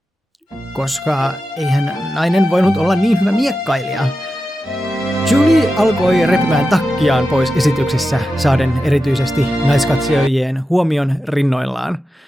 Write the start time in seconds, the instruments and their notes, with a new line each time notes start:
0.52 double bass section A#1, cello section A#2, violin section F5
1.22 viola section A#3 D4, violin section F4 A#4
1.59 violin section G5
1.93 viola section A#3 D4, violin section F4 A#4 A5
2.29 violin section G5
2.62 double bass section G1, cello section G2
2.96 violin section F5
3.30 viola section A#3 D#4, violin section G4 A#4
3.95 viola section A#3 D#4, violin section G4 A#4 D#5
4.64 double bass section G1, cello section G2, viola section A#3 C4, violin section G4 C5 E5
5.68 violin section F5
5.97 violin section A5
6.01 double bass section E1, cello section E2, viola section A#3 C4, violin section G4 C5 G5
6.37 violin section A4
6.75 double bass section F1, cello section F2, viola section A#3 C4, violin section A#4 C5
7.56 viola section C4
7.93 viola section D#4
8.29 double bass section F1, cello section F2, viola section D4, violin section F4 C5
8.68 viola section C4
9.04 double bass section A#1, cello section A#2, viola section A#3 D4, violin section F4 A#4 F5
10.11 violin section G5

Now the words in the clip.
Koska eihän nainen voinut olla niin hyvä miekkailija. Julie alkoi repimään takkiaan pois esityksissä saaden erityisesti naiskatsojien huomion rinnoillaan.